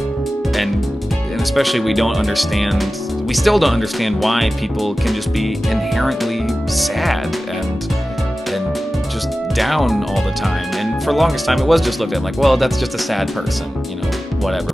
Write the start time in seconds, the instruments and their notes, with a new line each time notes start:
Already playing: analog synth bass C#2
0.00 soft synth lead G#4
0.16 analog synth bass C#2, tine electric piano B3 C#4 D4 G#4
0.24 tine electric piano E4, closed hi-hat
0.45 analog synth bass B1, string section E4 B4 C#5, kick, closed hi-hat
0.54 snare, clap, closed hi-hat
0.73 tine electric piano B3 C#4 E4 G#4, kick
0.83 analog synth bass C#2, closed hi-hat
1.02 analog synth bass G#1, closed hi-hat
1.11 analog synth bass A1, string section G#4 A4 C#5, kick, closed hi-hat
1.30 tine electric piano B3 C#4 E4 G4
1.37 analog synth bass A1, tine electric piano G#4, string section G#4 A4 C#5, kick, closed hi-hat
1.41 soft synth lead C#5
1.58 closed hi-hat
1.67 snare, clap, closed hi-hat
1.86 analog synth bass C#2, tine electric piano B3 C#4 E4 G#4
1.96 analog synth bass D2, tine electric piano A3 C#4 E4 F#4, soft synth lead D5, closed hi-hat
2.14 string section D4 F#4 C#5, kick, closed hi-hat
2.24 string section D4 F#4 C#5, soft synth lead D5, closed hi-hat
2.42 analog synth bass E2, tine electric piano C#3 A3 E4 F#4
2.52 kick, closed hi-hat
2.71 analog synth bass E2, string section D4 F#4 C#5, kick, closed hi-hat
2.81 snare, clap, closed hi-hat
2.99 tine electric piano A3 C#4 E4 F#4
3.09 analog synth bass D2, closed hi-hat
3.28 analog synth bass A1, closed hi-hat
3.37 analog synth bass B1, string section D4 A4 C#5, kick, closed hi-hat
3.55 tine electric piano A3 C#4 D4 F#4
3.65 analog synth bass B1, string section D4 A4 C#5, kick, closed hi-hat
3.85 closed hi-hat
3.94 snare, clap, closed hi-hat
4.12 analog synth bass D2, tine electric piano A3 C#4 D4 F#4
4.22 snare, closed hi-hat
4.41 analog synth bass B1, string section D4 A4 C#5, kick, closed hi-hat
4.50 analog synth bass C#2, closed hi-hat
4.69 analog synth bass C#2, tine electric piano B3 C#4 E4 G#4
4.79 closed hi-hat
4.98 analog synth bass B1, string section E4 B4 C#5, kick, closed hi-hat
5.07 snare, clap, closed hi-hat
5.25 tine electric piano B3 C#4 E4 G#4, kick
5.35 analog synth bass C#2, closed hi-hat
5.54 analog synth bass G#1, closed hi-hat
5.64 analog synth bass A1, string section G#4 A4 C#5, soft synth lead E5, kick, closed hi-hat
5.82 tine electric piano B3 C#4 E4 G#4
5.92 analog synth bass A1, string section G#4 A4 C#5, kick, closed hi-hat
6.02 soft synth lead D5
6.11 closed hi-hat
6.21 snare, clap, closed hi-hat
6.39 analog synth bass C#2, tine electric piano B3 C#4 E4 G#4, soft synth lead E5
6.48 analog synth bass D2, tine electric piano A3 C#4 E4 F#4, closed hi-hat
6.67 string section D4 F#4 C#5, soft synth lead D5, kick, closed hi-hat
6.77 string section D4 F#4 C#5, closed hi-hat
6.96 analog synth bass E2, tine electric piano A3 C#4 E4 F#4
7.05 kick, closed hi-hat
7.24 analog synth bass E2, string section D4 F#4 C#5, closed hi-hat
7.33 snare, clap, closed hi-hat
7.52 tine electric piano A3 C#4 E4 F#4, string section D4 F#4 C#5
7.62 analog synth bass D2, closed hi-hat
7.81 analog synth bass A1, closed hi-hat
7.90 analog synth bass B1, string section D4 A4 C#5, soft synth lead E5, kick, closed hi-hat
8.09 tine electric piano A3 C#4 D4 F#4
8.18 analog synth bass B1, string section D4 A4 C#5, kick, closed hi-hat
8.38 closed hi-hat
8.47 soft synth lead D5, snare, clap, closed hi-hat
8.65 analog synth bass D2, tine electric piano A3 B3 D4 A4
8.75 snare, closed hi-hat
8.93 analog synth bass B1, string section D4 A4 C#5, kick, closed hi-hat
9.03 analog synth bass C#2, soft synth lead E5, closed hi-hat
9.22 analog synth bass C#2, tine electric piano B3 C#4 E4 G#4
9.32 closed hi-hat
9.50 analog synth bass B1, string section E4 B4 C#5, kick, closed hi-hat
9.60 soft synth lead B5, snare, clap, closed hi-hat
9.78 tine electric piano B3 C#4 E4 G#4, kick
9.88 analog synth bass C#2, soft synth lead G#5, closed hi-hat
10.07 analog synth bass G#1, soft synth lead A5, closed hi-hat
10.16 analog synth bass A1, string section G#4 A4 C#5, soft synth lead G#5, kick, closed hi-hat
10.35 tine electric piano B3 C#4 E4 G#4
10.44 analog synth bass A1, string section G#4 A4 C#5, soft synth lead G#5, kick, closed hi-hat
10.64 closed hi-hat
10.73 snare, clap, closed hi-hat
10.91 analog synth bass C#2, tine electric piano B3 C#4 E4 G#4
11.01 analog synth bass D2, tine electric piano A3 C#4 E4 F#4, soft synth lead E5, closed hi-hat
11.20 string section D4 F#4 C#5, kick, closed hi-hat
11.29 string section D4 F#4 C#5, soft synth lead D5, closed hi-hat
11.48 analog synth bass E2, tine electric piano C#3 A3 E4 F#4
11.58 kick, closed hi-hat
11.76 analog synth bass E2, string section D4 F#4 C#5, kick, closed hi-hat
11.85 snare, clap, closed hi-hat
12.05 tine electric piano A3 C#4 E4 F#4
12.15 analog synth bass D2, closed hi-hat
12.34 analog synth bass A1, closed hi-hat
12.43 analog synth bass B1, string section D4 A4 C#5, kick, closed hi-hat
12.62 tine electric piano A3 C#4 D4 F#4
12.71 analog synth bass B1, string section D4 A4 C#5, kick, closed hi-hat
12.90 closed hi-hat
12.99 snare, clap, closed hi-hat
13.18 analog synth bass D2, tine electric piano A3 C#4 D4 G#4
13.28 snare, closed hi-hat
13.46 analog synth bass B1, string section D4 A4 C#5, kick, closed hi-hat
13.56 analog synth bass C#2, closed hi-hat
13.74 analog synth bass C#2, tine electric piano B3 C#4 E4 G#4
13.84 closed hi-hat
14.03 analog synth bass B1, string section E4 B4 C#5, kick, closed hi-hat
14.12 snare, clap, closed hi-hat
14.31 tine electric piano B3 C#4 E4 G#4, kick
14.41 analog synth bass C#2, closed hi-hat
14.60 analog synth bass G#1, closed hi-hat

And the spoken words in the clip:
and and especially we don't understand, we still don't understand why people can just be inherently sad and and just down all the time. And for longest time, it was just looked at like, well, that's just a sad person, you know, whatever.